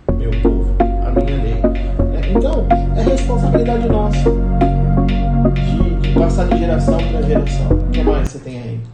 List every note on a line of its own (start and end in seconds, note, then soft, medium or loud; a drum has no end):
0.08 1.97 F#1 medium
0.08 7.66 C#3 medium
0.08 7.66 F#3 medium
0.08 7.66 A#3 medium
0.08 0.42 A#3 medium
0.08 0.42 C#4 medium
0.08 0.42 F4 medium
0.08 0.42 F#4 medium
0.08 0.42 C#5 loud
0.08 7.66 F5 medium
0.32 open hi-hat loud
0.45 0.61 A#3 medium
0.45 0.61 C#4 medium
0.45 0.61 F4 medium
0.45 0.61 F#4 medium
0.45 0.61 A#4 loud
0.80 1.13 A#3 medium
0.80 1.13 C#4 medium
0.80 1.13 F4 medium
0.80 1.13 F#4 medium
0.80 1.13 F5 loud
0.80 open hi-hat medium
1.16 1.32 A#3 medium
1.16 1.32 C#4 medium
1.16 1.32 F4 medium
1.16 1.32 F#4 medium
1.16 1.32 C#5 medium
1.28 open hi-hat loud
1.64 1.80 A#3 medium
1.64 1.80 C#4 medium
1.64 1.80 F4 medium
1.64 1.80 F#4 medium
1.64 1.80 D#5 medium
1.75 open hi-hat medium
1.99 3.87 F#1 medium
1.99 2.32 A#3 medium
1.99 2.32 C#4 medium
1.99 2.32 F4 medium
1.99 2.32 F#4 medium
1.99 2.32 C#5 loud
2.23 open hi-hat loud
2.35 2.51 A#3 medium
2.35 2.51 C#4 medium
2.35 2.51 F4 medium
2.35 2.51 F#4 medium
2.35 2.51 A#4 loud
2.70 3.04 A#3 medium
2.70 3.04 C#4 medium
2.70 3.04 F4 medium
2.70 3.04 F#4 medium
2.70 3.04 F5 loud
2.70 open hi-hat medium
3.06 3.23 A#3 medium
3.06 3.23 C#4 medium
3.06 3.23 F4 medium
3.06 3.23 F#4 medium
3.06 3.23 C#5 medium
3.18 open hi-hat loud
3.54 3.70 A#3 medium
3.54 3.70 C#4 medium
3.54 3.70 F4 medium
3.54 3.70 F#4 medium
3.54 3.70 D#5 loud
3.66 open hi-hat medium
3.89 5.78 F#1 medium
3.89 4.23 A#3 medium
3.89 4.23 C#4 medium
3.89 4.23 F4 medium
3.89 4.23 F#4 medium
3.89 4.23 C#5 loud
4.13 open hi-hat loud
4.26 4.42 A#3 medium
4.26 4.42 C#4 medium
4.26 4.42 F4 medium
4.26 4.42 F#4 medium
4.26 4.42 A#4 loud
4.61 4.94 A#3 medium
4.61 4.94 C#4 medium
4.61 4.94 F4 medium
4.61 4.94 F#4 medium
4.61 4.94 F5 loud
4.61 open hi-hat medium
4.97 5.13 A#3 medium
4.97 5.13 C#4 medium
4.97 5.13 F4 medium
4.97 5.13 F#4 medium
4.97 5.13 C#5 medium
5.09 open hi-hat loud
5.45 5.61 A#3 medium
5.45 5.61 C#4 medium
5.45 5.61 F4 medium
5.45 5.61 F#4 medium
5.45 5.61 D#5 medium
5.56 open hi-hat medium
5.80 7.68 F#1 medium
5.80 6.13 A#3 medium
5.80 6.13 C#4 medium
5.80 6.13 F4 medium
5.80 6.13 F#4 medium
5.80 6.13 C#5 loud
6.04 open hi-hat loud
6.16 6.32 A#3 medium
6.16 6.32 C#4 medium
6.16 6.32 F4 medium
6.16 6.32 F#4 medium
6.16 6.32 A#4 loud
6.51 6.84 A#3 medium
6.51 6.84 C#4 medium
6.51 6.84 F4 medium
6.51 6.84 F#4 medium
6.51 6.84 F5 loud
6.51 open hi-hat medium
6.87 7.04 A#3 medium
6.87 7.04 C#4 medium
6.87 7.04 F4 medium
6.87 7.04 F#4 medium
6.87 7.04 C#5 medium
6.99 open hi-hat loud
7.35 7.51 A#3 medium
7.35 7.51 C#4 medium
7.35 7.51 F4 medium
7.35 7.51 F#4 medium
7.35 7.51 D#5 loud
7.47 open hi-hat medium
7.70 8.27 F#1 medium
7.70 8.27 D#3 medium
7.70 8.27 F#3 medium
7.70 8.27 B3 medium
7.70 8.04 D#4 medium
7.70 8.04 F#4 medium
7.70 8.27 F#4 medium
7.70 8.04 B4 loud
7.94 open hi-hat loud
8.06 8.23 D#4 medium
8.06 8.23 F#4 medium
8.06 8.23 G#4 loud